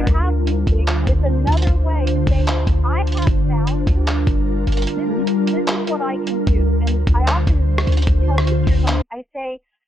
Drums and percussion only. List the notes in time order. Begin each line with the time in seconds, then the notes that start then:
0.07 kick, closed hi-hat
0.47 closed hi-hat
0.67 kick, closed hi-hat
0.87 clap, closed hi-hat
1.07 kick, closed hi-hat
1.47 closed hi-hat
1.52 closed hi-hat
1.57 closed hi-hat
1.62 closed hi-hat
1.67 kick, closed hi-hat
2.07 closed hi-hat
2.27 kick, open hi-hat
2.47 clap, closed hi-hat
2.67 kick, closed hi-hat
3.07 closed hi-hat
3.12 closed hi-hat
3.17 closed hi-hat
3.22 closed hi-hat
3.27 kick, closed hi-hat
3.67 closed hi-hat
3.87 kick, closed hi-hat
4.07 clap, closed hi-hat
4.27 kick, closed hi-hat
4.67 closed hi-hat
4.72 closed hi-hat
4.77 closed hi-hat
4.82 closed hi-hat
4.87 closed hi-hat
5.27 closed hi-hat
5.47 closed hi-hat
5.67 clap, closed hi-hat
5.87 closed hi-hat
6.27 closed hi-hat
6.47 kick, closed hi-hat
6.87 closed hi-hat
7.07 kick, closed hi-hat
7.27 clap, closed hi-hat
7.47 kick, closed hi-hat
7.78 cross-stick
7.87 closed hi-hat
7.92 closed hi-hat
7.97 closed hi-hat
8.02 closed hi-hat
8.07 kick, closed hi-hat
8.38 cross-stick
8.47 closed hi-hat
8.67 kick, open hi-hat
8.87 clap, closed hi-hat